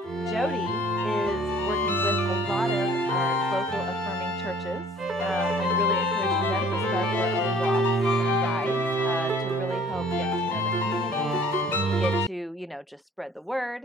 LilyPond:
<<
  \new Staff \with { instrumentName = "Violin" } { \time 6/8 \key f \major \tempo 4. = 98 r8 f''16 g''16 a''8 c'''8. bes''16 a''8 | r8 a''16 bes''16 c'''8 e'''8. d'''16 bes''8 | r8 f''16 g''16 a''8 c'''8. a''16 g''8 | f''2~ f''8 r8 |
r8 f''16 g''16 a''8 c'''8. bes''16 a''8 | g''8 e''16 d''16 c''16 bes'16 c''8 d''16 e''16 f''16 f''16 | r8 g''16 a''16 bes''8 d'''8 g''8 d''8 | e''2~ e''8 r8 |
r8 f''16 g''16 a''8 c'''8. bes''16 a''8 | g''8 a''16 bes''16 c'''8 e'''8. d'''16 bes''8 | }
  \new Staff \with { instrumentName = "Violin" } { \time 6/8 \key f \major a'4. c''4. | d''2. | f''4. g''4. | a''2~ a''16 r8. |
d''4. c''4.~ | c''4. a'4. | g'4. f'4. | e'2~ e'16 r8. |
a'4. c''4. | d''4. bes'4. | }
  \new Staff \with { instrumentName = "Viola" } { \time 6/8 \key f \major f'4. f'4. | fis'4. f'4. | f'4. bes'4. | a'2~ a'8 r8 |
c''16 a'16 c''16 a'16 c''16 a'16 c''16 a'16 c''16 a'16 c''16 a'16 | g'16 e'16 g'16 e'16 g'16 e'16 a'16 f'16 a'16 f'16 a'16 f'16 | g'4. g'4. | g'4. a'8 g'8 bes'8 |
r8 f'8 f'8 r8 f'8 f'8 | r8 fis'8 fis'8 r8 f'8 f'8 | }
  \new Staff \with { instrumentName = "Cello" } { \clef bass \time 6/8 \key f \major f,4. a,4. | d,4. g,4. | c4. c4. | f,2~ f,8 r8 |
f,2. | g,4. a,4. | bes,2. | c2~ c8 r8 |
f,4. a,4. | d4. g,4. | }
>>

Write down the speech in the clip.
Jody is working with a lot of our local affirming churches um, and really encouraging them to start their own walks and mm-hmm. rides uh, to really help get to know the community, get to, you know, just spread the word